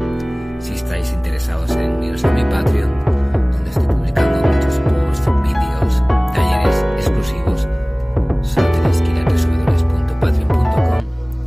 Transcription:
<<
  \new Staff \with { instrumentName = "Grand piano" } { \time 4/4 \key cis \minor \tempo 4 = 109 << { r1 | r1 | r4. b''8 gis''8 r8 <fis'' gis'' cis'''>8 <e'' fis'' b''>16 <dis'' gis''>16~ | <dis'' gis''>16 r2. r8. |
r2. <fis'' b''>16 <e'' a''>16 <cis'' fis''>16 <a' d''>16 | } \\ { <e b fis' g' a' d''>2. <e b fis' g' a' d''>4 | <cis gis e' fis' b' dis''>4. r2 <cis gis e' fis' b' e''>8 | <cis gis e' fis' b' dis'' e''>4. r2 r8 | <gis fis' ais' b' cis''>4. r2 <e b fis' g' a' d''>8~ |
<e b fis' g' a' d''>4 r2. | } >> }
  \new Staff \with { instrumentName = "Log drum bass" } { \clef bass \time 4/4 \key cis \minor r1 | cis,8. cis,8. cis,8 b,,8. cis,16 gis,,8 b,,8 | cis,8. cis,8. cis,8. r16 b,,8 b,,8 cis,8 | gis,,8. gis,,8. gis,,8 fis,,8. gis,,16 fis,,8 e,8 |
e,8. e,8. e,8. r16 d,8 d,8 e,8 | }
>>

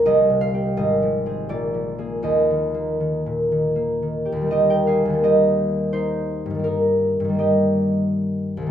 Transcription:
<<
  \new Staff \with { instrumentName = "Harp" } { \time 3/4 \key ees \major \tempo 4 = 84 ees''8 f''8 ees''4 d''4 | ees''2. | <g' ees''>16 <bes' g''>16 <aes' f''>8 <g' ees''>4 <ees' c''>4 | <ees' bes'>4 <g' ees''>2 | }
  \new Staff \with { instrumentName = "Harp" } { \clef bass \time 3/4 \key ees \major << { \tuplet 3/2 { c,8 c8 <c' g'>8 aes,,8 f8 <c' aes'>8 bes,,8 f8 <bes aes'>8 } | \tuplet 3/2 { ees,8 ees8 bes8 ees8 bes,8 ees8 bes8 ees8 g'8~ } | g'2.~ | g'2. | } \\ { r2. | r2. | <ees, ees g bes>4 <ees, ees g bes>2 | <g, ees g bes>4 <g, ees g bes>2 | } >> }
>>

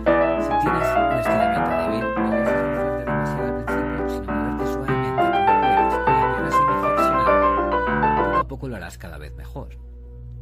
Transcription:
<<
  \new Staff \with { instrumentName = "Upright piano" } { \time 2/4 \key c \major \tempo 4 = 100 d''16 e''8 gis''8 e''16 f''16 e''16 | e''16 f''8 e''8 c''8 d''16 | d''2~ | d''4. r8 |
r8 <f' f''>16 <g' g''>16 <a' a''>16 <g' g''>16 <a' a''>16 <b' b''>16 | <a' a''>16 <b' b''>8 <c'' c'''>8 <d'' d'''>16 <e'' e'''>16 <c'' c'''>16 | <d'' d'''>16 <c'' c'''>8 <b' b''>8 <a' a''>16 <b' b''>16 <c'' c'''>16 | }
  \new Staff \with { instrumentName = "Upright piano" } { \clef bass \time 2/4 \key c \major <e, e>8 <gis d' e'>8 <b,, b,>8 <gis d' e'>8 | <a,, a,>8 <e,, e,>8 <a c' e'>8 <a,, a,>8 | <g,, g,>8 <b d' g'>8 <d, d>8 <b d' g'>8 | <g,, g,>8 <b d' g'>8 <d, d>8 <b d' g'>8 |
c8 <g c' e'>8 g,8 <g c' e'>8 | c8 <g c' e'>8 g,8 <g c' e'>8 | g,8 <g d' f'>8 d,8 <g d' f'>8 | }
>>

